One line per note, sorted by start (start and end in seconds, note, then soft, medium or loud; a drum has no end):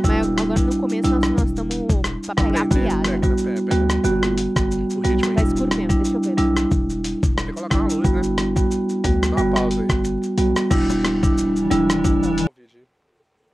0.04 0.60 E1 loud
0.04 0.26 G3 medium
0.04 0.26 D4 medium
0.04 0.26 E4 loud
0.04 kick loud
0.04 shaker medium
0.23 shaker medium
0.38 cross-stick medium
0.38 closed hi-hat medium
0.38 shaker soft
0.56 1.01 G3 medium
0.56 1.01 D4 medium
0.56 1.01 E4 medium
0.56 kick loud
0.56 shaker medium
0.71 shaker medium
0.89 shaker medium
1.04 1.32 B1 medium
1.04 1.35 G3 medium
1.04 1.35 D4 medium
1.04 1.35 E4 medium
1.04 closed hi-hat medium
1.04 shaker soft
1.23 cross-stick medium
1.23 shaker medium
1.38 1.81 E1 loud
1.38 kick medium
1.38 shaker medium
1.56 shaker medium
1.71 closed hi-hat medium
1.71 shaker soft
1.90 2.17 E1 medium
1.90 kick loud
1.90 shaker medium
2.04 cross-stick loud
2.04 shaker medium
2.23 shaker soft
2.37 2.53 G1 medium
2.37 2.59 G3 medium
2.37 2.59 D4 medium
2.37 2.59 E4 medium
2.37 kick medium
2.37 cross-stick loud
2.37 closed hi-hat medium
2.37 shaker soft
2.56 shaker medium
2.71 3.26 G1 loud
2.71 2.92 G3 medium
2.71 2.93 B3 medium
2.71 2.93 F#4 loud
2.71 kick loud
2.71 shaker medium
2.90 shaker medium
3.04 cross-stick medium
3.04 closed hi-hat medium
3.04 shaker soft
3.23 3.67 G3 medium
3.23 3.68 B3 medium
3.23 3.68 F#4 medium
3.23 kick loud
3.23 shaker medium
3.38 shaker medium
3.56 shaker medium
3.71 3.99 D2 medium
3.71 4.02 G3 medium
3.71 4.02 B3 medium
3.71 4.02 F#4 medium
3.71 closed hi-hat medium
3.71 shaker soft
3.90 cross-stick medium
3.90 shaker medium
4.04 4.47 G1 loud
4.04 4.52 G3 medium
4.04 4.52 B3 medium
4.04 4.52 F#4 loud
4.04 shaker medium
4.23 cross-stick loud
4.23 shaker medium
4.38 closed hi-hat medium
4.38 shaker soft
4.56 4.84 G1 medium
4.56 4.75 G3 medium
4.56 4.75 B3 medium
4.56 4.75 F#4 medium
4.56 kick loud
4.56 cross-stick loud
4.56 shaker medium
4.71 shaker medium
4.90 shaker soft
5.04 5.20 B1 loud
5.04 5.26 G3 medium
5.04 5.26 B3 medium
5.04 5.26 F#4 medium
5.04 closed hi-hat medium
5.04 shaker soft
5.23 cross-stick medium
5.23 shaker medium
5.37 5.93 E1 loud
5.37 5.59 G3 medium
5.37 5.59 D4 medium
5.37 5.59 E4 loud
5.37 kick loud
5.37 shaker medium
5.56 shaker medium
5.71 cross-stick medium
5.71 closed hi-hat medium
5.71 shaker soft
5.89 6.34 G3 medium
5.89 6.34 D4 medium
5.89 6.34 E4 medium
5.89 kick loud
5.89 shaker medium
6.04 shaker medium
6.23 shaker medium
6.38 6.65 B1 medium
6.38 6.69 G3 medium
6.38 6.69 D4 medium
6.38 6.69 E4 medium
6.38 closed hi-hat medium
6.38 shaker soft
6.56 cross-stick medium
6.56 shaker medium
6.71 7.14 E1 loud
6.71 kick medium
6.71 shaker medium
6.90 shaker medium
7.04 closed hi-hat medium
7.04 shaker soft
7.23 7.51 E1 medium
7.23 kick loud
7.23 shaker medium
7.38 cross-stick loud
7.38 shaker medium
7.57 shaker medium
7.71 7.87 G1 medium
7.71 7.93 G3 medium
7.71 7.93 D4 medium
7.71 7.93 E4 medium
7.71 kick medium
7.71 cross-stick medium
7.71 closed hi-hat medium
7.71 shaker soft
7.90 shaker medium
8.04 8.60 G1 loud
8.04 8.26 G3 medium
8.04 8.26 B3 medium
8.04 8.26 F#4 loud
8.04 kick loud
8.04 shaker medium
8.23 shaker medium
8.38 cross-stick medium
8.38 closed hi-hat medium
8.38 shaker soft
8.56 9.01 G3 medium
8.56 9.01 B3 medium
8.56 9.01 F#4 medium
8.56 kick loud
8.56 shaker medium
8.71 shaker medium
8.89 shaker medium
9.04 9.32 D2 medium
9.04 9.35 G3 medium
9.04 9.35 B3 medium
9.04 9.35 F#4 medium
9.04 kick medium
9.04 closed hi-hat medium
9.04 shaker medium
9.23 cross-stick medium
9.23 shaker medium
9.37 9.81 G1 loud
9.37 9.85 G3 medium
9.37 9.85 B3 medium
9.37 9.85 F#4 loud
9.37 shaker medium
9.56 cross-stick loud
9.56 shaker medium
9.71 closed hi-hat medium
9.71 shaker soft
9.89 10.17 G1 medium
9.89 10.08 G3 medium
9.89 10.08 B3 medium
9.89 10.08 F#4 medium
9.89 kick loud
9.89 cross-stick loud
9.89 shaker medium
10.04 shaker medium
10.23 shaker medium
10.38 10.53 B1 medium
10.38 10.59 G3 medium
10.38 10.59 B3 medium
10.38 10.60 F#4 medium
10.38 closed hi-hat medium
10.38 shaker soft
10.56 cross-stick medium
10.56 shaker medium
10.71 11.67 E1 loud
10.71 12.47 E3 medium
10.71 11.18 G3 medium
10.71 12.47 G3 medium
10.71 12.47 D4 medium
10.71 11.19 D4 medium
10.71 11.19 E4 loud
10.71 kick loud
10.71 crash loud
10.71 high bongo medium
10.71 shaker medium
10.90 high bongo medium
10.90 shaker medium
11.04 cross-stick medium
11.04 closed hi-hat medium
11.04 high bongo medium
11.04 shaker medium
11.23 11.41 G3 medium
11.23 11.41 D4 medium
11.23 11.42 E4 medium
11.23 kick loud
11.23 shaker medium
11.38 shaker medium
11.56 shaker medium
11.71 12.06 E1 medium
11.71 11.93 G3 medium
11.71 11.93 D4 medium
11.71 11.93 E4 medium
11.71 closed hi-hat medium
11.71 low bongo medium
11.71 shaker soft
11.90 cross-stick medium
11.90 shaker medium
12.04 12.47 F#1 loud
12.04 12.47 G3 medium
12.04 12.47 D4 medium
12.04 12.47 E4 loud
12.04 kick medium
12.04 high bongo medium
12.04 shaker medium
12.23 shaker medium
12.38 closed hi-hat medium
12.38 shaker medium